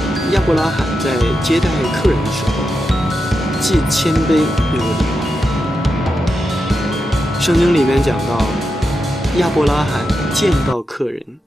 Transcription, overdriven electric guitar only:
Already playing: C#3 F#3 A3 C#4
0.15 F#3 A3 C#4
0.36 C#3 G#3 C#4 E4
0.57 G#3 C#4 E4
0.78 C#3 G#3 C#4 E4
1.20 E3 G#3 B3 E4
1.41 G#3 B3 E4
1.61 E3 G#3 B3 E4
1.82 G#3 B3 E4
2.03 C#3 G#3 C#4 E4
2.25 G#3 C#4 E4
2.46 C#3 G#3 C#4 E4
2.87 F#3 A3 C#4 F#4
3.08 A3 C#4 F#4
3.30 F#3 A3 C#4 F#4
3.51 A3 C#4 F#4
3.71 C#3 G#3 C#4 E4
3.93 G#3 C#4 E4
4.14 C#3 G#3 C#4 E4
4.56 E3 G#3 B3 E4
4.77 G#3 B3 E4
4.98 E3 G#3 B3 E4
5.20 G#3 B3 E4
5.40 C#3 G#3 C#4 E4
5.62 G#3 C#4 E4
5.83 C#3 G#3 C#4 E4
6.25 F#2 C#3 F#3 A3 C#4
6.68 F#2 C#3 F#3 A3 C#4
6.90 F#2 C#3 F#3 A3 C#4
7.10 C#3 G#3 C#4 E4
7.53 C#3 G#3 C#4 E4
7.75 C#3 G#3 C#4 E4
7.96 E3 G#3 B3 E4
8.38 E3 G#3 B3 E4
8.59 E3 G#3 B3 E4
8.81 C#3 G#3 C#4 E4
9.23 C#3 G#3 C#4 E4
9.44 C#3 G#3 C#4 E4
9.66 F#2 C#3 F#3 A3 C#4
10.09 F#2 C#3 F#3 A3 C#4
10.30 F#2 C#3 F#3 A3 C#4
10.51 C#3 G#3 C#4 E4

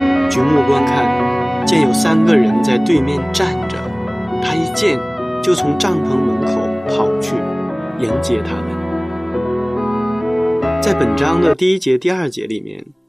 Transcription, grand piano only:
Already playing: B1 E2 F#2 B3
0.38 F#2
0.79 C#3
1.19 B2
1.63 C#3
2.06 A3
2.49 C#3
2.95 E2
3.41 B2
3.86 A2
4.31 B2
4.75 B3
5.18 B2
5.58 F#2 F#5
6.03 A3
6.43 C#4 E5
6.86 C#3 D#5
7.30 A3
7.69 C#4
8.09 E2 C#5
8.50 B3
8.92 E4
9.34 B2 B4
9.76 B3
10.21 E4
10.62 E2 E5
11.04 C#4
11.45 D#4 D#5

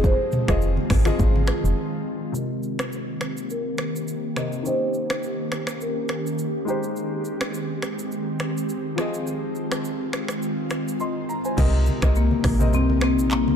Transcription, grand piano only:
Already playing: F3 F4 G#4 D#5
0.47 F3 F4 G#4 D#5
1.05 F3 F4 G#4 D#5
2.32 C3 C4 A#4
2.37 D#5
4.36 C3 C4 A#4 D#5
4.63 D#3 C#4 G4
4.68 D#5
6.65 G#3 D#4 G4
6.70 C5
8.96 F3 F4 G#4
9.01 D#5
11.00 D#5 C6
11.29 A#5
11.45 C5 G#5
11.57 C3 C4 A#4 D#5
12.01 C3 C4 A#4 D#5
12.59 C3 C4 A#4 D#5

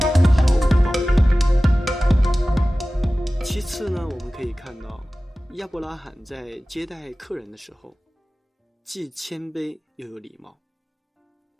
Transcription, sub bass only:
0.15 F2
0.25 C2
0.48 D#1
0.62 D#1
0.71 F1
1.08 F1
2.01 F1
2.48 G#1
2.71 F1
2.94 F1
3.64 F1
3.87 F2
4.20 D#1
4.43 F1
4.80 F1
5.73 F1
6.20 G#1
6.43 F1
6.66 F1
7.36 F1
7.69 F2

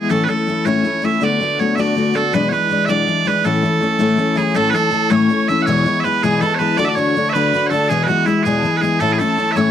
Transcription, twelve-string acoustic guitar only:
Already playing: B3 E4
0.09 A2 E3 A3 C#4 E4
0.27 E3 A3 C#4 E4
0.47 E3 A3 C#4 E4
0.65 A2 E3 A3 C#4 E4
0.83 E3 A3 C#4 E4
1.02 E3 A3 C#4 E4
1.21 D3 A3 B3 F#4
1.40 D3 A3 B3 F#4
1.59 D3 A3 B3 F#4
1.78 D3 A3 B3 F#4
1.95 D3 A3 B3 F#4
2.14 D3 A3 B3 F#4
2.33 E2 B2 E3 G#3 D4 E4
2.51 E3 G#3 D4 E4
2.69 E3 G#3 D4 E4
2.88 E2 B2 E3 G#3 D4 E4
3.07 E3 G#3 D4 E4
3.25 E3 G#3 D4 E4
3.44 A2 E3 A3 C#4 E4
3.63 E3 A3 C#4 E4
3.81 E3 A3 C#4 E4
3.99 A2 E3 A3 C#4 E4
4.17 E3 A3 C#4 E4
4.35 E3 A3 C#4 E4
4.54 A2 E3 A3 C#4 E4
4.73 E3 A3 C#4 E4
4.91 E3 A3 C#4 E4
5.10 A2 E3 A3 C#4 E4
5.29 E3 A3 C#4 E4
5.48 E3 A3 C#4 E4
5.67 E2 B2 E3 G#3 B3 E4
5.85 E3 G#3 B3 E4
6.04 E3 G#3 B3 E4
6.23 E2 B2 E3 G#3 B3 E4
6.41 E3 G#3 B3 E4
6.59 E3 G#3 B3 E4
6.77 D3 A3 D4 F#4
6.96 D3 A3 D4 F#4
7.16 D3 A3 D4 F#4
7.35 D3 A3 D4 F#4
7.53 D3 A3 D4 F#4
7.70 D3 A3 D4 F#4
7.90 E2 B2 E3 G#3 B3 E4
8.07 E3 G#3 B3 E4
8.26 E3 G#3 B3 E4
8.45 E2 B2 E3 G#3 B3 E4
8.63 E3 G#3 B3 E4
8.81 E3 G#3 B3 E4
9.00 A2 E3 A3 C#4 E4
9.19 E3 A3 C#4 E4
9.37 E3 A3 C#4 E4
9.56 A2 E3 A3 C#4 E4

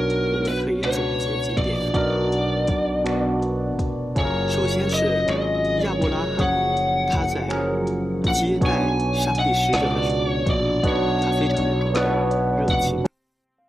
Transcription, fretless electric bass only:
Already playing: B1
0.85 C#2
1.57 A#1
1.95 B1
2.69 B1
3.80 F1
4.17 F#1
5.28 G#1
6.02 F1
6.39 F#1
7.14 F#1
8.25 A#1
8.62 B1
9.73 C#2
10.47 A#1
10.84 B1
11.58 B1
12.69 F1

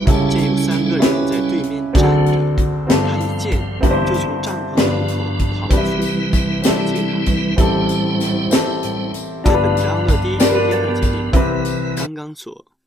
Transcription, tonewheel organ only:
0.07 C#3 G3 C#4 E4 A4
1.32 C#3 G3 C#4
1.94 D3 F#3 C4
2.89 G2 F3 C4
3.83 G2 E3 G3
4.76 G2 F3 B3 D4
5.70 C3 E3 G3 C4 E4 B4
6.64 G3 E4 G4
7.27 B4
7.58 A2 G3 C4 E4 G4 C5
8.84 A2 G3 C4
9.47 G2 F3 B3
11.34 C3 E3 B4

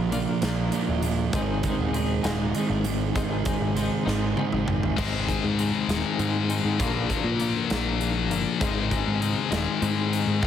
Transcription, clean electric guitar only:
Already playing: A#2 F3 A#3 D4 F4 A#4
0.11 A#3 D4 F4 A#4
0.41 A#2 F3 A#3 D4 F4 A#4
0.72 A#3 D4 F4 A#4
1.32 G#2 D#3 G#3 C4 D#4 G#4
1.63 G#3 C4 D#4 G#4
1.93 G#3 C4 D#4 G#4
2.23 G#2 D#3 G#3 C4 D#4 G#4
2.54 G#3 C4 D#4 G#4
3.14 G#2 D#3 G#3 C4 D#4 G#4
3.45 G#3 C4 D#4 G#4
3.75 G#3 C4 D#4 G#4
4.05 G#2 D#3 G#3 C4 D#4 G#4
4.36 G#3 C4 D#4 G#4
4.97 G#3 C4 D#4 G#4
5.28 G#3 C4 D#4 G#4
5.59 G#3 C4 D#4 G#4
5.89 G#3 C4 D#4 G#4
6.19 G#3 C4 D#4 G#4
6.50 G#3 C4 D#4 G#4
6.79 A#3 D4 F4 A#4
7.09 A#3 D4 F4 A#4
7.40 A#3 D4 F4 A#4
7.70 A#3 D4 F4 A#4
8.00 A#3 D4 F4 A#4
8.31 A#3 D4 F4 A#4
8.60 G#3 C4 D#4 G#4
8.91 G#3 C4 D#4 G#4
9.21 G#3 C4 D#4 G#4
9.50 G#3 C4 D#4 G#4
9.82 G#3 C4 D#4 G#4
10.11 G#3 C4 D#4 G#4
10.42 F3 G#3 C4 F4

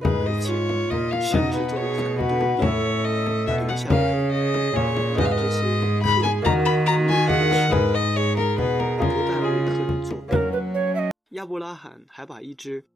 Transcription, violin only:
0.04 B4
0.26 D#5
0.47 C#5
0.90 D#5
1.11 F5
1.33 D#5
1.54 B4
1.76 C#5
2.19 B4
2.62 C#5
3.04 D#5
3.47 E5
3.69 F#5
3.90 F5
4.32 D#5
4.76 C#5
5.19 D#5
5.26 F5
5.32 D#5
6.03 B5
6.23 G#5
6.45 A#5
6.65 B5
6.86 A#5
7.09 G#5
7.29 F#5
7.72 B4
7.94 D#5
8.16 C#5
8.37 A#4
8.59 B4
8.80 A#4
9.00 A#4
9.45 G#4
10.31 C#4
10.74 C#4

